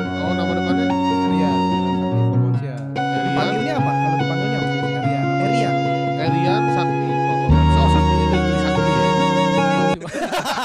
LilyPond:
<<
  \new Staff \with { instrumentName = "Violin" } { \time 6/8 \key cis \mixolydian \tempo 4. = 48 fis''4 ais''8 ais''4 r8 | r8 fis''4 gis''8 fis''4 | eis''4. gis''4 gis''8 | ais''4 fis''8 ais''4 gis''8 | }
  \new Staff \with { instrumentName = "Viola" } { \time 6/8 \key cis \mixolydian r2. | r2. | r2. | cis''2. | }
  \new Staff \with { instrumentName = "Steel-string acoustic guitar" } { \time 6/8 \key cis \mixolydian << { r8 fis'16 cis'16 fis'16 ais'8. fis'16 cis'8. | r8 b'16 gis'16 b'16 b'8. b'16 gis'16 b'16 b'16 | r8 b'16 gis'16 b'16 b'8. b'16 gis'16 b'16 b'16 | <fis cis' fis' ais'>8 cis'16 fis'16 ais'16 fis'16 ais'8 cis'16 fis'16 ais'16 fis'16 | } \\ { <fis, fis>16 fis4~ fis16 fis,16 fis8. ais,16 b,16 | cis4. cis4. | cis16 eis'4~ eis'16 cis16 eis'4~ eis'16 | dis16 fis4~ fis16 dis16 fis4~ fis16 | } >> }
  \new Staff \with { instrumentName = "Fingered electric bass" } { \clef bass \time 6/8 \key cis \mixolydian r2. | r2. | r2. | dis,2. | }
>>